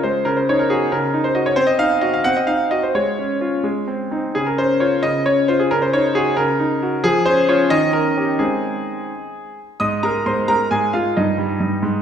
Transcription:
Already playing: C#3 F4
0.03 G#3 C5
0.25 C#3 A#4
0.37 C5
0.49 D#4 C#5
0.59 A#4
0.70 F#4 G#4
0.92 C#3 A#4
1.14 D#4
1.24 C5
1.35 F#4 D#5
1.46 C#5
1.56 C4 C5
1.67 D#5
1.79 D#4 F5
2.01 F#4 D#5
2.14 F5
2.24 C4 F#5
2.37 D#5
2.47 D#4 F5
2.71 F#4 D#5
2.83 C5
2.95 G#3 C#5
3.19 C#4
3.41 C#4 F4
3.64 G#3
3.88 C4
4.11 C4 D#4
4.35 C#3 G#4
4.46 A#4
4.58 C#4 C5
4.80 F4 C#5
5.03 C#3 D#5
5.26 C#4 C#5
5.48 F4 C5
5.60 G#4
5.71 C#3 A#4
5.82 C5
5.93 D#4 C#5
6.15 F#4 G#4
6.37 C#3 A#4
6.59 D#4
6.83 F#4
7.04 F3 G#4
7.26 C#4 C5
7.49 C#4 F4 C#5
7.70 D#3 D#5
7.93 C#4 A#4
8.17 C#4 G4
8.39 G#3 C4 D#4 G#4
9.80 G#2 D#5 D#6
10.03 G#3 A#4 A#5
10.26 G#2 C5 C6
10.48 G#3 A#4 A#5
10.71 G#2 G#4 G#5
10.93 G#3 F4 F5
11.17 G2 D#4 D#5
11.38 G3
11.60 G2
11.82 G#2

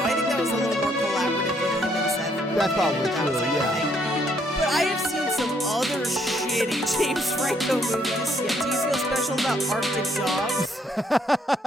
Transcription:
Already playing: C#3 A3 B3 E4 B4
0.05 A3 C#5 E5 E6
0.27 B3 C#5
0.38 E4
0.49 A3
0.61 B3
0.72 C#5
0.82 C#4 C#5 C#6
0.94 B4
1.16 B3
1.27 E4
1.49 B3 C#5 C#6
1.60 B4
1.71 A4
1.82 D3 F#3 A3 A4 D5 F#5 F#6
2.38 E4
2.49 D5
2.60 E5 E6
2.83 D5
3.05 F#4
3.16 D4 B4
3.27 D5 E5 E6
3.38 E5
3.60 A3 E5 E6
3.83 D4 F#4
3.94 F#4
4.05 A3
4.16 D4
4.27 E5
4.38 E4 D5 D6
4.49 F#4
4.72 D4
4.83 F#4
5.05 D4 F#5 F#6
5.16 D5
5.27 A4
5.38 D3 F#3 B3 D4 F#4 B4 B5, snare, closed hi-hat
5.49 closed hi-hat
5.60 open hi-hat
5.71 closed hi-hat
5.83 snare, closed hi-hat
5.94 F#4, closed hi-hat
6.05 open hi-hat
6.16 F#4 A4 A5, closed hi-hat
6.27 snare, closed hi-hat
6.38 F#5, closed hi-hat
6.49 open hi-hat
6.60 B4, closed hi-hat
6.71 D4, snare, closed hi-hat
6.83 F#4 A4 F#5 A5, closed hi-hat
6.94 B5, open hi-hat
7.05 closed hi-hat
7.16 B3 C#5 D5 F#5 F#6, snare, closed hi-hat
7.27 closed hi-hat
7.38 D4, open hi-hat
7.49 B4, closed hi-hat
7.60 B3, snare, closed hi-hat
7.71 D4, closed hi-hat
7.83 B5, open hi-hat
7.94 F#4 C#5 E5 E6, closed hi-hat
8.05 snare, closed hi-hat
8.16 closed hi-hat
8.27 D4, open hi-hat
8.38 B4, closed hi-hat
8.49 snare, closed hi-hat
8.60 D4 C#5 E5 E6, closed hi-hat
8.71 F#5, open hi-hat
8.83 D5, closed hi-hat
8.94 G3 B3 G4 B4 D5 D6, snare, closed hi-hat
9.05 closed hi-hat
9.16 open hi-hat
9.27 closed hi-hat
9.38 snare, closed hi-hat
9.49 G4, closed hi-hat
9.60 open hi-hat
9.71 B4 D5 D6, closed hi-hat
9.83 snare, closed hi-hat
9.94 G5, closed hi-hat
10.05 open hi-hat
10.16 B4, closed hi-hat
10.27 D4, snare, closed hi-hat
10.38 B4 D5 G5 D6, closed hi-hat
10.49 B5, open hi-hat
10.60 closed hi-hat

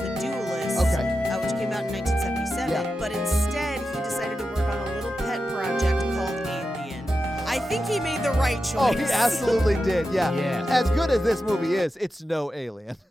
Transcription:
Already playing: G2 A#4 E5
0.00 G3 A#3 E4
0.16 C3 G4, pandeiro, tamborim, shaker, surdo
0.33 pandeiro, tamborim, shaker
0.47 pandeiro, shaker
0.62 C3 G3 A#3 E4, pandeiro, tamborim, shaker
0.79 G2 C3, pandeiro, shaker, surdo
0.96 G3 A#3 E4, pandeiro, shaker, surdo
1.10 pandeiro
1.25 G3 A#3 E4, pandeiro, tamborim, shaker, surdo
1.42 C3 G3 A#3 E4 G4, pandeiro, shaker, surdo
1.59 C3, pandeiro, shaker
1.74 pandeiro, tamborim, shaker
1.88 G3 A#3 E4, pandeiro, shaker, surdo
2.05 G2 A#3 G5, pandeiro, shaker, surdo
2.21 G3 A#3 E4, pandeiro, tamborim, shaker
2.36 G3, pandeiro, tamborim, shaker
2.51 C4 D#4 G#4 F5, pandeiro, shaker, surdo
2.68 F3 G#4, pandeiro, tamborim, shaker, surdo
2.84 F5, pandeiro, tamborim, shaker
2.99 pandeiro, surdo
3.13 F3 C4 D#4 G#4 D#5, pandeiro, tamborim, shaker
3.31 C3 G#3, pandeiro, shaker, surdo
3.47 C4 D#4 G#4, pandeiro, shaker, surdo
3.62 pandeiro, shaker
3.77 C4 F4 G#4 C#5, pandeiro, tamborim, shaker, surdo
3.93 C#3 G#4 C5, pandeiro, shaker, surdo
4.10 C#3 C4 F4 G#4, pandeiro, shaker
4.23 C4 F4 G#4, pandeiro, tamborim
4.39 A#4, pandeiro, shaker, surdo
4.56 G#2 C#3 C5, pandeiro, shaker, surdo
4.72 pandeiro, tamborim, shaker
4.86 C4 F4 G#4 C#5, pandeiro, tamborim
5.01 C5, pandeiro, shaker, surdo
5.18 C#3 G#3 A#3 F4 G4 A#4, pandeiro, tamborim, shaker, surdo
5.35 pandeiro, tamborim, shaker
5.49 pandeiro, shaker
5.64 C#3 G#3 A#3 F4 C5, pandeiro, tamborim, shaker
5.82 C#3, pandeiro, shaker, surdo
5.97 G#3 A#3 F4, pandeiro, shaker, surdo
6.12 C#5, pandeiro, shaker
6.27 F3 A3 D#4, pandeiro, tamborim, shaker, surdo
6.44 C3 F4, pandeiro, shaker, surdo
6.61 C3 D#5, pandeiro, shaker
6.75 F5, pandeiro, tamborim
6.90 F3 A3 D#4, pandeiro, shaker, surdo
7.07 A2 C3 D#4 G5, pandeiro, shaker, surdo
7.24 F3 A3 D#4, pandeiro, tamborim, shaker
7.38 pandeiro, tamborim, shaker
7.53 F5, pandeiro, shaker, surdo
7.70 A#2 F3 G#3 D4, pandeiro, tamborim, shaker, surdo
7.87 F5, pandeiro, tamborim, shaker
8.01 pandeiro, surdo
8.16 A#2 F3 G#3 D4 D#5, pandeiro, tamborim, shaker
8.33 F2 A#2, pandeiro, shaker, surdo
8.49 F3 G#3 D4, pandeiro, shaker, surdo
8.64 pandeiro, shaker
8.79 G3 A#3 E4 C#5, pandeiro, tamborim, shaker, surdo
8.96 C3 E4, pandeiro, shaker, surdo
9.13 C3, pandeiro, shaker
9.27 pandeiro, tamborim, shaker
9.41 G3 A#3 E4 C5, pandeiro, shaker, surdo
9.59 G2 E3, pandeiro, shaker, surdo
9.75 G3 A#3 E4 A#4, pandeiro, tamborim, shaker
9.89 pandeiro, tamborim, shaker
10.04 C4 D#4 G#4, pandeiro, shaker, surdo
10.16 E4
10.22 F3 F4, pandeiro, tamborim, shaker, surdo
10.38 pandeiro, tamborim, shaker
10.53 pandeiro, shaker
10.67 F3 C4 D#4 G#4, pandeiro, tamborim, shaker
10.84 C3 F3, pandeiro, shaker, surdo
11.00 C4 D#4 G#4, pandeiro, shaker, surdo
11.16 pandeiro
11.30 C4 D#4 G#4, pandeiro, tamborim, shaker, surdo
11.48 F3 C4 D#4 F4 G#4, pandeiro, shaker, surdo
11.64 F3, pandeiro, shaker
11.79 D#4, pandeiro, tamborim

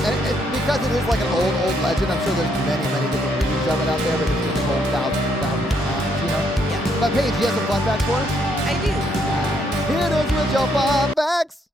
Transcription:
Already playing: G1 G2 D3 G3 A#3 D4 G4 A#4
0.11 G3 A#3 D4 G4, tambourine
0.25 G3 A#3 D4 G4, tambourine, crash
0.41 G3 A#3 D4 G4
0.54 G1 G2 D3 G3 A#3 D4 G4, tambourine, crash
0.68 G3 A#3 D4 G4, tambourine
0.83 G1 G3 A#3 D4, tambourine, crash
0.87 G4
0.99 G3 A#3 D4 G4
1.11 C2 C3 G3 C4 D#4 G4 C5, kick, crash
1.26 C4 D#4 G4, tambourine
1.39 C2 G3 C4, tambourine, crash
1.43 D#4 G4
1.54 C4 D#4 G4, tambourine
1.67 C2 C3 G3 C4 D#4 G4 D#5, tambourine, crash
1.96 C2 G3 C4 D#4 G4, kick, tambourine, crash
2.11 C4 D#4 G4, tambourine
2.26 C2 F5, snare, crash
2.40 C4 D#4 G4, tambourine
2.53 C2 G3 C4 D#4 G4, tambourine, crash
2.69 C4 D#4 G4
2.83 C3 G3 C4 D#4 G4 D#5, tambourine, crash
2.97 C4 D#4 G4, tambourine
3.12 C2 G3 C4 D#4 G4 D5, tambourine, crash
3.28 C4 D#4 G4
3.41 C2 C3 G3 C4 D#4 G4 C5, kick, tambourine, crash
3.55 C4 D#4 G4, tambourine
3.69 C2 G3 C4 A#4, tambourine, crash
3.73 D#4 G4
3.82 C4 D#4 G4, tambourine
3.87 C4 D#4 G4
3.98 A#1 C3 G3, tambourine, crash
4.02 C4 D#4 G4
4.27 A#1 G3 C4 D#4 G4, kick, tambourine, crash
4.42 C4 D#4 G4, tambourine
4.55 C2 D5, snare, tambourine, crash
4.71 C4 D#4 G4, tambourine
4.84 G3 C4 D#4 G4, tambourine, crash
5.00 C4 D#4 G4, tambourine
5.12 C2 C3 G3 C4 D#5, tambourine, crash
5.16 D#4 G4
5.28 C4 D#4 G4, tambourine
5.41 A1 G3 C4 D#4 G4, tambourine, crash
5.57 C4 D#4 G4, tambourine
5.70 G1 G2 D3 G3 A#3 D4 F5, kick, crash
5.74 G4
5.86 G3 A#3 D4 G4, tambourine
5.98 G1 G3 A#3 D4, tambourine, crash
6.02 G4
6.14 G3 A#3 D4 G4 D5, tambourine
6.27 G1 G2 D3 G3 A#3 D4 G4, tambourine, crash
6.56 G1 G3 A#3 D4 G4 A4, kick, tambourine, crash
6.70 A#3 D4 G4, tambourine
6.74 G3
6.85 G1 A#4, snare, crash
6.99 G3 A#3 D4 G4, tambourine
7.14 G1 G3 A#3 D4 G4, tambourine, crash
7.28 A#3 D4 G4 D5
7.33 G3 A#3
7.41 G2 D3 G3, tambourine, crash
7.46 G3 A#3 D4 G4
7.56 G3 A#3 D4 G4, snare, tambourine
7.70 G1 G3 A#3 A5, tambourine, crash
7.74 D4 G4
7.85 A#3 D4 G4
7.89 G3 A#3 D4
8.00 G1 G2 D3 G3 A#3 D4 G4 G5, kick, crash
8.15 G3 A#3 D4 G4, tambourine
8.28 G1 G3 A#3 D4 G4, tambourine, crash
8.44 G3 A#3 D4 G4 F5, tambourine
8.57 F1 G2 D3 G3 A#3, tambourine, crash
8.62 D4 G4
8.73 tambourine
8.86 F1 G3 A#3 D4 G4 G5, kick, tambourine, crash
9.01 G3 A#3 D4 G4, tambourine
9.14 G1, snare, crash
9.30 G3 A#3 D4 G4, tambourine
9.44 G3 A#3 D4 G4, tambourine, crash
9.60 G3 A#3 D4 G4
9.72 G1 G2 D3 G3 A#3 D4 G4 D5, tambourine, crash
9.87 G3 A#3 D4 G4, tambourine
10.01 G1 G3 A#3 D4 G4, tambourine, crash
10.15 G3 A#3 D4 G4
10.29 C2 C3 G3 C4 D#4 G4 D#5, kick, crash
10.44 C4 D#4 G4, tambourine
10.58 C2 G3 C4 D#4 G4, tambourine, crash
10.73 C4 D#4 G4 D5, tambourine
10.87 C2 C3 G3 C4 D#4 G4, tambourine, crash
11.02 tambourine

